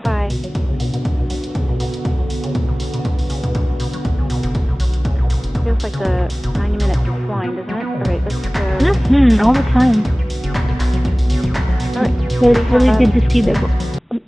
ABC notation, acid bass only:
X:1
M:4/4
L:1/16
Q:"Swing 16ths" 1/4=120
K:Bm
V:1 name="Acid bass" clef=bass
B,, z B,, F, z C, B,, B,, z B,, F, z C, B,, B,, z | B,, F, z C, B,, B,, z B,, F, z C, B,, B,, z B,, F, | z C, B,, B,, z B,, F, z C, B,, B,, z B,, F, z C, | B,, B,, z B,, F, z C, B,, B,,2 A,, B, z F, B, A,, |
B,, z B,, F, z C, B,, B,, z B,, F, z C, B,, B,, z | B,, F, z C, B,, B,, z B,, F, z C, B,, B,, z B,, F, | z C, B,, B,, z B,, F, z C, B,, B,, z B,, F, z C, |]